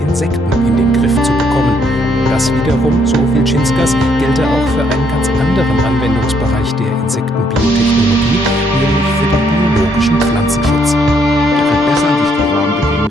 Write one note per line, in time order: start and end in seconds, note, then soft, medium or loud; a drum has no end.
0.00 5.75 D#3 medium
0.00 0.09 F3 medium
0.00 0.49 F3 medium
0.00 0.48 C4 medium
0.00 7.53 C4 medium
0.00 0.48 A4 medium
0.08 0.49 F2 medium
0.08 0.30 F3 medium
0.08 cajon bass soft
0.30 0.52 F3 medium
0.30 cajon bass soft
0.52 1.79 C2 medium
0.52 0.94 C3 medium
0.52 7.52 C3 medium
0.52 1.17 A#3 loud
0.52 2.24 G4 medium
0.52 cajon bass medium
0.74 1.16 G3 soft
0.96 1.38 C3 medium
1.16 1.61 G3 medium
1.16 1.81 D4 medium
1.16 cajon bass soft
1.40 1.81 C3 medium
1.40 cajon slap medium
1.62 2.02 G3 soft
1.81 2.66 G1 medium
1.81 2.24 C3 medium
1.81 2.69 C4 medium
1.81 cajon bass medium
2.04 2.45 G3 soft
2.25 2.67 C3 medium
2.25 7.52 A4 medium
2.25 cajon bass medium
2.46 2.89 G3 soft
2.68 3.10 C2 medium
2.68 3.11 C3 medium
2.68 3.55 A#3 medium
2.68 cajon bass medium
2.90 3.34 G3 soft
2.90 cajon bass medium
3.13 3.54 C2 medium
3.13 3.55 C3 medium
3.13 cajon slap loud
3.35 3.78 G3 medium
3.56 3.99 A#1 medium
3.56 4.00 C3 medium
3.56 4.46 C4 medium
3.56 cajon bass medium
3.79 4.01 G3 medium
3.79 cajon bass medium
4.01 5.74 C2 medium
4.01 4.44 C3 medium
4.01 cajon bass loud
4.23 4.66 A3 soft
4.44 4.89 C3 medium
4.44 4.67 D4 medium
4.66 5.10 A3 medium
4.66 7.11 C4 medium
4.66 cajon bass medium
4.90 5.33 C3 medium
4.90 cajon slap loud
5.12 5.54 A3 medium
5.34 5.77 C3 medium
5.34 cajon bass medium
5.56 5.99 A3 soft
5.78 6.63 C2 medium
5.78 6.22 C3 medium
5.78 7.54 D4 medium
5.78 cajon bass medium
6.01 6.44 A3 medium
6.23 6.66 C3 medium
6.23 cajon bass medium
6.45 6.90 A3 soft
6.45 cajon bass medium
6.67 7.12 C3 soft
6.91 7.33 A3 medium
7.13 7.55 C3 medium
7.35 7.56 A3 medium
7.56 8.85 G1 loud
7.56 10.60 G3 medium
7.56 8.41 A#3 medium
7.56 10.61 G4 medium
7.56 10.61 D5 medium
7.56 10.61 A#5 medium
7.56 13.07 D6 medium
7.56 cajon bass loud
7.56 downlifter medium
8.22 cajon bass medium
8.44 9.36 G3 medium
8.44 9.30 D4 soft
8.44 9.30 G4 soft
8.44 9.30 A#4 soft
8.44 cajon slap medium
8.44 tambourine medium
8.88 9.72 D2 medium
8.88 cajon bass medium
9.32 9.92 A3 medium
9.32 10.18 D4 soft
9.32 10.18 G4 soft
9.32 10.18 D5 medium
9.32 cajon bass medium
9.76 10.60 G1 medium
9.76 cajon bass medium
9.93 10.47 A#3 medium
9.98 cajon bass medium
10.20 10.63 D4 soft
10.20 10.63 G4 soft
10.20 10.63 A#4 soft
10.20 cajon slap loud
10.20 tambourine medium
10.64 11.47 D2 loud
10.64 13.07 D3 medium
10.64 13.07 D4 loud
10.64 13.07 A4 medium
10.64 13.07 F5 medium
10.64 13.07 C6 medium
10.64 cajon bass medium
11.08 cajon bass loud
11.52 12.36 C4 soft
11.52 12.37 D4 soft
11.52 12.37 F4 soft
11.73 cajon bass medium
11.95 cajon slap medium
11.95 tambourine medium
12.39 13.07 C4 soft
12.39 13.07 D4 soft
12.39 13.07 F4 medium
12.39 cajon bass medium
12.82 13.07 D2 loud
12.82 cajon bass medium